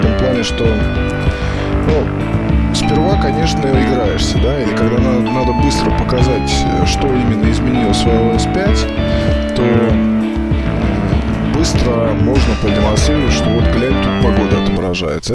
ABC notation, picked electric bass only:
X:1
M:4/4
L:1/16
Q:1/4=97
K:Amix
V:1 name="Picked electric bass" clef=bass
G,,2 z3 G,,,2 G,,, z G,,,4 G,,, A,,,2 | A,,,4 A,,, A,,, A,,, z A,, z F,,,2 z2 A,,2 | A,,2 z3 A,,,2 A,,, C,, C,,3 G,,, ^G,,,2 z | A,,,4 A,,, A,,, A,,, z A,, z F,,,2 z2 A,,2 |
A,,2 z3 A,,,2 A,,, z A,,,3 A,,,2 G,,,2 | G,,, z E,,,2 G,,,2 D,, E,,2 z G,,6 |]